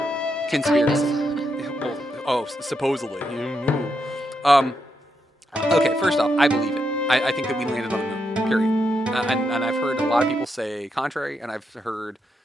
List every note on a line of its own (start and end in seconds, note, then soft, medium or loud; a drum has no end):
0.00 0.65 E4 loud
0.00 0.66 E5 medium
0.65 0.89 D4 medium
0.65 0.88 D5 medium
0.87 4.58 C4 medium
0.87 0.97 C5 medium
0.87 frame drum medium
0.96 1.05 D5 medium
1.03 1.13 C5 medium
1.12 1.22 D5 medium
1.20 1.29 C5 medium
1.28 1.38 D5 medium
1.36 1.45 C5 medium
1.44 1.55 D5 medium
1.53 1.63 C5 medium
1.62 1.70 D5 medium
1.69 1.79 C5 medium
1.78 1.87 D5 medium
1.78 frame drum medium
1.85 1.93 C5 medium
1.92 2.01 D5 medium
1.99 2.11 C5 soft
2.10 2.19 D5 medium
2.17 2.26 C5 medium
2.25 2.34 D5 medium
2.33 2.43 C5 medium
2.41 2.52 D5 medium
2.51 2.61 C5 medium
2.59 2.68 D5 medium
2.67 2.77 C5 medium
2.75 2.84 D5 medium
2.82 2.91 C5 medium
2.89 2.99 D5 medium
2.98 3.07 C5 medium
3.06 3.15 D5 medium
3.14 3.24 C5 soft
3.21 3.33 D5 soft
3.21 frame drum medium
3.31 3.38 C5 medium
3.37 3.47 D5 medium
3.45 3.55 C5 medium
3.54 3.63 D5 medium
3.62 4.62 C5 medium
3.68 frame drum loud
4.61 frame drum medium
5.56 5.62 E4 loud
5.56 5.99 E5 loud
5.63 5.69 D4 medium
5.71 6.00 E4 loud
6.02 6.51 D4 medium
6.02 6.51 D5 medium
6.50 7.43 C4 medium
6.50 6.58 C5 medium
6.57 6.64 D5 medium
6.63 7.66 C5 medium
7.44 7.67 B3 medium
7.65 7.91 A3 medium
7.65 8.35 A4 medium
7.90 8.38 G3 medium
8.36 9.06 A3 medium
8.36 8.46 A4 medium
8.44 8.52 G4 medium
8.51 9.08 A4 medium
9.06 9.21 B3 medium
9.06 9.31 B4 medium
9.23 9.28 B3 medium
9.28 10.01 C4 medium
9.28 10.25 C5 medium
9.99 10.21 D4 medium
10.21 10.45 E4 medium
10.21 10.45 E5 medium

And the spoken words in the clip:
conspiracy. well, oh, supposedly. Um. Okay, first off, I believe it. I, I think that we landed on the moon. Period. Uh, and and I've heard a lot of people say contrary, and I've heard